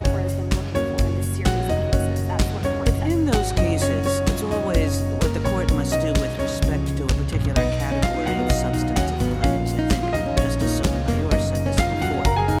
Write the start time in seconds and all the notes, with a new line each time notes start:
0.04 F#1 C#4 C#5, kick, closed hi-hat
0.29 closed hi-hat
0.52 kick, snare, clap, closed hi-hat
0.75 A#3 C#4 F#4 C#5, closed hi-hat, floor tom
0.98 F#1, kick, closed hi-hat
1.23 closed hi-hat
1.45 A#1 F#4 F#5, kick, snare, clap, closed hi-hat
1.69 F1 D#4 D#5, closed hi-hat, floor tom
1.93 F#1 A#3 C#4 F#4 C#5, kick, closed hi-hat
2.16 closed hi-hat
2.39 kick, snare, clap, closed hi-hat
2.63 C#4 C#5, closed hi-hat, floor tom
2.86 F#1, kick, closed hi-hat
3.10 closed hi-hat
3.33 G#1 F#4 F#5, kick, snare, clap, closed hi-hat
3.57 F#1 F#3 C#4 D#4 F4 D#5, kick, closed hi-hat, floor tom
3.80 C#4 C#5, closed hi-hat
4.04 C#4 C#5, closed hi-hat
4.27 F#3 F4, kick, snare, clap, closed hi-hat
4.51 D#4 D#5, closed hi-hat, floor tom
4.74 F#1 C#4 C#5, kick, closed hi-hat
4.98 closed hi-hat
5.22 F#1 A#3 A#4, kick, snare, clap, closed hi-hat
5.44 A#1 C#4 C#5, closed hi-hat, floor tom
5.69 B1 F#3 B3 C#4, kick, closed hi-hat
5.92 D#4 D#5, closed hi-hat
6.16 kick, snare, clap, closed hi-hat
6.39 C#4 C#5, closed hi-hat, floor tom
6.62 C#2 F3 G#3 C#4, kick, closed hi-hat
6.86 closed hi-hat
7.09 C#2, kick, snare, clap
7.32 A#1, mid tom
7.45 floor tom
7.56 B1 B3 D#4 D#5, kick, crash
7.80 closed hi-hat
7.92 C#4
8.03 F4 F5, kick, snare, clap, closed hi-hat
8.15 D#4
8.26 F#3 B3 D#4 F#4 F#5, closed hi-hat, floor tom
8.39 B3
8.49 B1 D#4 D#5, kick, closed hi-hat
8.73 D#4, closed hi-hat, floor tom
8.96 D#2 C#4 F#4 F#5, kick, snare, clap, closed hi-hat
9.20 G#1 B3, closed hi-hat, floor tom
9.42 A#1 F3 A#3 C#4 F4 F5, kick, closed hi-hat
9.67 closed hi-hat
9.79 D#4
9.90 kick, snare, clap, closed hi-hat
10.03 F4
10.13 D#4 D#5, closed hi-hat, floor tom
10.26 C#4
10.37 A#1 C#4 C#5, kick, closed hi-hat
10.61 F3 A#3 C#4 D#4, closed hi-hat, floor tom
10.84 C#2 C#4, kick, snare, clap, closed hi-hat
11.08 F1 A#3, snare, closed hi-hat, floor tom
11.31 F#1 F#3 A#3 C#4 D#4 D#5, kick, closed hi-hat
11.55 closed hi-hat
11.66 C#4
11.78 F4 F5, kick, snare, clap, closed hi-hat
11.90 D#4
12.01 F#4 F#5, closed hi-hat, floor tom
12.14 C#4
12.25 F#1 A#4 A#5, kick, closed hi-hat
12.36 G#4 G#5
12.48 D#4, closed hi-hat, floor tom